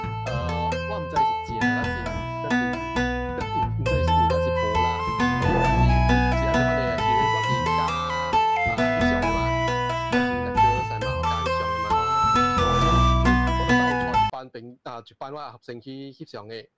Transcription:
<<
  \new Staff \with { instrumentName = "Flute" } { \time 4/4 \key a \minor \tempo 4 = 134 r1 | r1 | r2 b''4 c'''4 | a''4 gis''4 e''4. b''8~ |
b''4 c'''8 d'''8 b''8 a''8 f''8 e''8~ | e''8 gis''8 b''2 r8 a''8~ | a''8 r8 d'''8 c'''4 e'''4. | d'''4. c'''8 b''4 gis''8 a''8 | }
  \new Staff \with { instrumentName = "Cuban tres" } { \time 4/4 \key a \minor a'8 c''8 a'8 c''4 a'4 b8 | b8 e'4 b8 e'8 b4 a'8 | r8 c''8 a'8 c''4 a'4 b8 | b8 e'4 b8 e'8 b4 a'8~ |
a'8 c''8 a'8 c''4 a'4 b8 | b8 e'4 b8 e'8 b4 a'8~ | a'8 c''8 a'8 c''4 a'4 b8 | b8 e'4 b8 e'8 b4 a'8 | }
  \new Staff \with { instrumentName = "Upright bass" } { \clef bass \time 4/4 \key a \minor a,,8. e,4.~ e,16 e,8. a,16 a,,8 | e,,8. b,,4.~ b,,16 b,,8. e,16 gis,,8 | a,,8. e,4.~ e,16 e,8. a,16 f,,8 | e,,8. b,,4.~ b,,16 b,,8. e,16 gis,,8 |
a,,8. e,4.~ e,16 e,8. a,16 a,,8 | e,,8. b,,4.~ b,,16 d,,8 e,,8 gis,,8 | a,,8. e,4.~ e,16 e,8. a,16 f,,8 | e,,8. b,,4.~ b,,16 b,,8. e,16 gis,,8 | }
>>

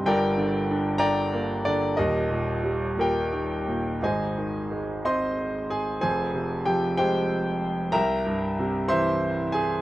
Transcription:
<<
  \new Staff \with { instrumentName = "Grand piano" } { \time 6/8 \key ees \major \tempo 4. = 62 << { g''4. bes''4 d''8 | ees''4. g''4. | \key aes \major aes''4. c'''4 aes''8 | aes''4 g''8 g''4. |
bes''4. c'''4 aes''8 | } \\ { <bes' d''>4. <d'' g''>4. | <g' bes'>4. <g' bes'>4. | <aes' c'' ees''>4. <c'' ees''>4 aes'8 | <aes' c''>4 g'8 <g' c''>4. |
<bes' e'' g''>4. <c'' e''>4 aes'8 | } >> }
  \new Staff \with { instrumentName = "Grand piano" } { \clef bass \time 6/8 \key ees \major <g,, g,>8 d8 d'8 d8 bes8 d8 | <ees,, ees,>8 bes,8 g8 bes,8 ees8 bes,8 | \key aes \major <aes,, aes,>8 ees8 aes8 c'4. | <f,, f,>8 c8 f8 aes4. |
c,8 g,8 c8 e4. | }
>>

